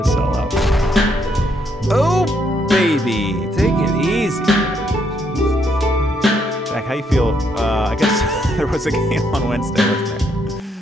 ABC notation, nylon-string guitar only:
X:1
M:4/4
L:1/16
Q:"Swing 16ths" 1/4=68
K:Bphr
V:1 name="Nylon-string guitar"
B2 G2 A B B8- B2 | E2 F2 G B A2 G B A2 z4 | B2 G2 A B F2 A2 G3 z3 |]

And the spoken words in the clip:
sellout. Oh, baby. Take it easy, Kevin. Jesus Christ. Zach, how you feel? Uh, I guess there was a game on Wednesday, wasn't there?